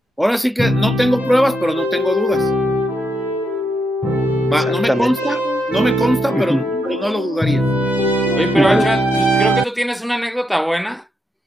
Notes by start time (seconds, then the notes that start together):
0.59 C2 C3 E3 C4 G4
1.17 E4 C5
1.76 G4 C5
2.33 C2 E3 C4 G4
2.89 E4 A4
3.46 G4
4.03 C2 C3 E3 C4 A4
4.59 C5
5.15 E4 C5
5.44 D4
5.71 C2 E3 C4 A4
6.00 E4
6.27 E4 G4
6.56 A4
6.84 C4
7.13 D4
7.41 C2 C3 G3 D4 E4 B4
7.69 D4
7.97 G4
8.26 F4
8.55 G3 D4 E4 G5
9.11 G3 D4 G5